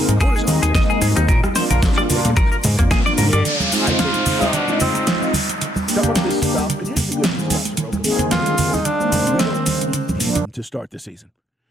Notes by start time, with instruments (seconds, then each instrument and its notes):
Already playing: analog polysynth G#3 A#3 C4 D#4 A#4
0.08 analog synth bass G#2, closed hi-hat, high conga, cabasa, shaker
0.21 clean electric guitar G#4, kick, closed hi-hat, cabasa, shaker
0.35 analog polysynth G#3 A#3 C4 D#4 D#5, clean electric guitar G#4, shaker
0.47 analog synth bass D#2, open hi-hat, high conga, cabasa, shaker
0.62 analog synth bass D#2, clean electric guitar G#4, closed hi-hat, cabasa, shaker
0.75 clean electric guitar D#5, kick, snare, closed hi-hat, cabasa, shaker
0.90 clean electric guitar G#4, shaker
1.02 analog synth bass G#2, clean electric guitar G#4, open hi-hat, high conga, cabasa, shaker
1.16 analog synth bass D#2, clean electric guitar D#4, cross-stick, closed hi-hat, cabasa, shaker
1.28 analog synth bass A#1, clean electric guitar A#4, kick, closed hi-hat, cabasa, shaker
1.44 cross-stick, high conga, shaker
1.55 analog polysynth A#3 D4 F4, clean electric guitar C5, snare, open hi-hat, cabasa, shaker
1.70 analog synth bass A#1, clean electric guitar A#4, closed hi-hat, low conga, cabasa, shaker
1.82 kick, snare, closed hi-hat, high conga, cabasa, shaker
1.98 clean electric guitar D5, cross-stick, shaker
2.09 analog synth bass A#2, analog polysynth A#3 D4 F4, open hi-hat, low conga, cabasa, shaker
2.25 analog synth bass A#2, closed hi-hat, high conga, cabasa, shaker
2.37 clean electric guitar A#4, kick, closed hi-hat, cabasa, shaker
2.52 clean electric guitar A#4, shaker
2.64 analog synth bass G#2, open hi-hat, high conga, low conga, cabasa, shaker
2.78 analog synth bass F2, analog polysynth A#3 D4 F4, clean electric guitar A#3, kick, closed hi-hat, cabasa, shaker
2.91 analog synth bass A#2, clean electric guitar G#4, kick, snare, closed hi-hat, cabasa, shaker
3.05 analog polysynth A#3 D4 F4, clean electric guitar D5, shaker
3.18 analog synth bass G#2, clean electric guitar A#4, open hi-hat, high conga, cabasa, shaker
3.33 analog synth bass G2, clean electric guitar D5, cross-stick, closed hi-hat, cabasa, shaker
3.45 synth arpeggio sound D#3, closed hi-hat, downlifter, cabasa, shaker
3.60 synth arpeggio sound F3, high conga, shaker
3.71 analog polysynth G#3 C4 D#4 F4 C5, synth arpeggio sound G#3, open hi-hat, cabasa, shaker
3.86 synth arpeggio sound C4, closed hi-hat, low conga, cabasa, shaker
3.99 synth arpeggio sound G#3, tenor saxophone F4, snare, closed hi-hat, high conga, cabasa, shaker
4.14 synth arpeggio sound F3, closed hi-hat, shaker
4.26 synth arpeggio sound D#3, analog polysynth G#3 C4 F4 C5, open hi-hat, low conga, cabasa, shaker
4.41 synth arpeggio sound F3, tenor saxophone D#4, high conga, cabasa, shaker
4.53 synth arpeggio sound D#3, tenor saxophone D4, closed hi-hat, cabasa, shaker
4.67 synth arpeggio sound F3, analog polysynth G#3 C4 D#4 F4 D#5, shaker
4.80 synth arpeggio sound G#3, tenor saxophone C4, open hi-hat, high conga, low conga, cabasa, shaker
4.95 synth arpeggio sound C4, closed hi-hat, cabasa, shaker
5.07 synth arpeggio sound G#3, snare, closed hi-hat, cabasa, shaker
5.22 synth arpeggio sound F3, shaker
5.33 synth arpeggio sound D3, open hi-hat, high conga, cabasa, shaker
5.49 synth arpeggio sound G3, closed hi-hat, cabasa, shaker
5.61 synth arpeggio sound D3, closed hi-hat, cabasa, shaker
5.76 synth arpeggio sound G3, high conga, shaker
5.88 analog polysynth A#3 D4 G4, synth arpeggio sound A#3, open hi-hat, cabasa, shaker
6.03 synth arpeggio sound D4, closed hi-hat, low conga, cabasa, shaker
6.15 synth arpeggio sound A#3, snare, closed hi-hat, high conga, cabasa, shaker
6.30 synth arpeggio sound G3, closed hi-hat, shaker
6.42 synth arpeggio sound D3, analog polysynth A#3 D4 G4, open hi-hat, low conga, cabasa, shaker
6.57 synth arpeggio sound G3, high conga, cabasa, shaker
6.69 synth arpeggio sound D3, closed hi-hat, shaker
6.84 synth arpeggio sound G3, shaker
6.96 synth arpeggio sound A#3, open hi-hat, high conga, low conga, cabasa, shaker
7.11 analog polysynth A#3 D4 G4, synth arpeggio sound D4, closed hi-hat, cabasa, shaker
7.23 synth arpeggio sound A#3, snare, closed hi-hat, cabasa, shaker
7.37 analog polysynth D#3 G#3 A#3 C4 G#4, synth arpeggio sound G3, shaker
7.50 synth arpeggio sound D#3, open hi-hat, high conga, cabasa, shaker
7.65 synth arpeggio sound G#3, closed hi-hat, cabasa, shaker
7.77 synth arpeggio sound D#3, closed hi-hat, cabasa, shaker
7.92 synth arpeggio sound G#3, high conga, shaker
8.03 analog polysynth D#3 G#3 A#3 C4 G#4, synth arpeggio sound A#3, open hi-hat, cabasa, shaker
8.19 synth arpeggio sound C4, closed hi-hat, low conga, cabasa, shaker
8.31 synth arpeggio sound A#3, tenor saxophone F4, snare, closed hi-hat, high conga, cabasa, shaker
8.46 synth arpeggio sound G#3, closed hi-hat, shaker
8.58 analog polysynth D#3 C4, synth arpeggio sound D#3, open hi-hat, low conga, cabasa, shaker
8.73 synth arpeggio sound G#3, tenor saxophone D#4, high conga, cabasa, shaker
8.85 synth arpeggio sound D#3, tenor saxophone D4, closed hi-hat, cabasa, shaker
8.99 analog polysynth D#3 G#3 A#3 C4 C5, synth arpeggio sound G#3, shaker
9.12 synth arpeggio sound A#3, open hi-hat, high conga, low conga, cabasa, shaker
9.27 synth arpeggio sound C4, closed hi-hat, cabasa, shaker
9.39 synth arpeggio sound A#3, tenor saxophone C4, snare, closed hi-hat, cabasa, shaker
9.54 synth arpeggio sound G#3, shaker
9.66 synth arpeggio sound D#3, open hi-hat, high conga, cabasa, shaker
9.81 synth arpeggio sound G#3, closed hi-hat, cabasa, shaker
9.93 synth arpeggio sound D3, closed hi-hat, cabasa, shaker
10.09 synth arpeggio sound F3, high conga, shaker
10.20 analog polysynth F3 A#3 D4, synth arpeggio sound A#3, open hi-hat, cabasa, shaker
10.35 synth arpeggio sound D4, closed hi-hat, low conga, cabasa, shaker